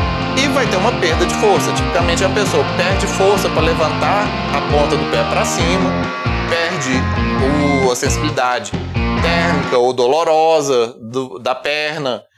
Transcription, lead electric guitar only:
5.60 A4 F5
5.82 A4 F5
6.02 A4 F5
6.26 C5 D#5
6.48 C5 D#5
6.72 C5 D#5
6.92 D#4 C5
7.13 D#4 C5
7.36 D#4 C5
7.59 C5
9.17 A4 F5
9.39 A4 F5
9.61 A4 F5

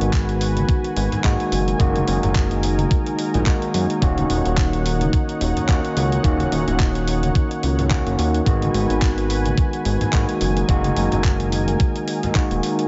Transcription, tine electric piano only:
Already playing: D#3 G#3 B3 F#4
1.24 D#3 G#3 A#3 F#4
1.79 D#3 G#3 A#3 F#4
3.46 D#3 G#3 A#3 F#4
4.01 D#3 A#3 C#4 F#4
5.68 D#3 A#3 C#4 F#4
6.23 D#3 A#3 C#4 F#4
7.90 D#3 A#3 C#4 F#4
8.46 D#3 G#3 B3 F#4
10.13 D#3 G#3 A#3 F#4
10.68 D#3 G#3 A#3 F#4
12.35 D#3 G#3 A#3 F#4

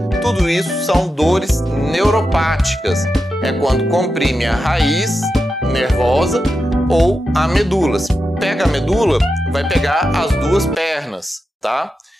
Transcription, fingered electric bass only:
0.25 G2
0.39 E3
0.95 E3
1.21 E2
1.49 A1
1.91 muted fingered electric bass stroke
2.05 F#2
2.46 G1
2.60 C2
2.87 F#2
3.70 A2
4.25 D2
4.66 C2
4.80 A2
5.35 A2
5.62 C2
5.90 E1
6.31 muted fingered electric bass stroke
6.45 D2
6.86 D2
7.00 G1
7.27 D2
8.10 E2
8.65 A1
9.06 G1
9.20 E2
9.75 E2
10.03 G1
10.30 C2
10.71 muted fingered electric bass stroke

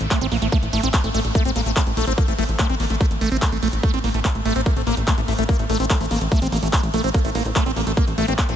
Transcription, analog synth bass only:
0.01 A1
0.21 A1
0.32 A#1
0.42 A1
0.63 A1
0.73 A1
0.83 A1
1.04 A1
1.14 A1
1.25 A1
1.45 A1
1.56 A1
1.66 A1
1.87 A1
1.97 A#1
2.08 A1
2.28 A1
2.39 A1
2.49 A1
2.70 A1
2.80 A1
2.90 A1
3.11 A1
3.21 A1
3.32 A1
3.52 A1
3.63 A#1
3.73 A1
3.94 A1
4.04 A1
4.14 A1
4.35 A1
4.45 A1
4.56 A1
4.76 A1
4.87 A1
4.97 A1
5.18 A1
5.28 A1
5.39 A1
5.59 A1
5.70 A1
5.80 A1
6.01 A1
6.11 A1
6.21 A1
6.42 A1
6.52 A1
6.63 A1
6.83 A1
6.94 A#1
7.04 A1
7.25 A1
7.35 A1
7.45 A1
7.66 A1
7.76 A1
7.87 A1
8.08 A1
8.18 A1
8.28 A1
8.49 A1

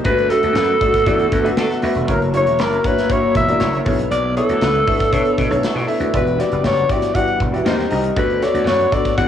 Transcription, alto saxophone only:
0.05 B4
0.30 A4
2.11 A#4
2.37 C#5
2.62 A#4
2.87 B4
3.12 C#5
3.37 E5
4.12 D5
4.37 A4
6.17 B4
6.40 D5
6.66 C#5
6.90 D5
7.15 F#5
8.19 B4
8.44 D5
8.68 C#5
8.93 D5
9.18 F#5

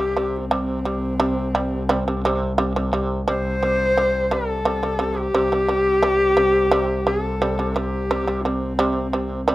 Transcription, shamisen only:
0.00 C3 G3
0.17 C3 G3
0.51 C3 G3
0.85 C3 G3
1.20 C3 G3
1.55 C3 G3
1.89 C3 G3
2.08 C3 G3
2.25 C3 G3
2.58 C3 G3
2.76 C3 G3
2.93 C3 G3
3.28 C3 G3
3.63 C3 G3
3.97 C3 G3
4.31 C3 G3
4.65 C3 G3
4.83 C3 G3
4.99 C3 G3
5.34 C3 G3
5.52 C3 G3
5.68 C3 G3
6.03 C3 G3
6.37 C3 G3
6.71 C3 G3
7.07 C3 G3
7.42 C3 G3
7.59 C3 G3
7.76 C3 G3
8.11 C3 G3
8.27 C3 G3
8.45 C3 G3
8.79 C3 G3
9.13 C3 G3
9.48 C3 G3

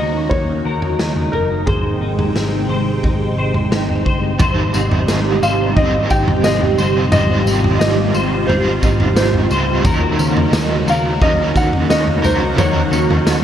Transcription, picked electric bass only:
Already playing: D#2
0.31 D#2
0.66 D#2
1.00 D#2
1.34 F#1
1.68 G#1
2.01 G#1
2.35 G#1
2.69 G#1
3.04 G#1
3.37 G#1
3.72 G#1
4.06 G1
4.40 G#1
4.75 G#1
5.09 G#1
5.43 G#1
5.77 G#1
6.10 G#1
6.44 G#1
6.79 G1
7.13 G#1
7.46 G#1
7.80 G#1
8.15 G#1
8.48 G#1
8.83 G#1
9.16 G#1
9.50 C#2
9.85 D#2
10.19 D#2
10.53 D#2
10.87 D#2
11.22 D#2
11.55 D#2
11.90 D#2
12.24 C#2
12.57 D#2
12.92 D#2
13.26 D#2

